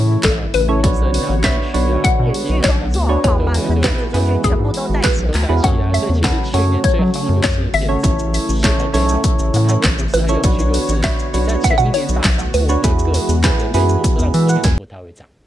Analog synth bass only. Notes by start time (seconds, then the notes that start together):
Already playing: A2
0.24 A1
0.54 A1
0.84 B1
1.29 A1
1.74 B1
2.04 B2
2.19 B2
2.49 B1
2.64 B1
2.94 D2
3.24 E2
3.69 E2
4.14 F#2
4.44 E2
4.59 G#2
4.89 G#1
5.19 B1
5.34 D2
5.49 E2
5.64 F#2
6.09 E2
6.54 F#2
6.84 F#3
6.99 F#3
7.29 F#2
7.44 F#2
7.73 G#1
8.04 A1
8.49 A1
8.94 B1
9.39 A1
9.54 A2
9.84 A1
10.14 A1
10.44 B1
10.89 A1
11.34 B1
11.64 B2
11.79 B2
12.09 B1
12.24 B1
12.54 D2
12.84 E2
13.28 E2
13.74 F#2
14.19 E2
14.34 E3
14.64 E2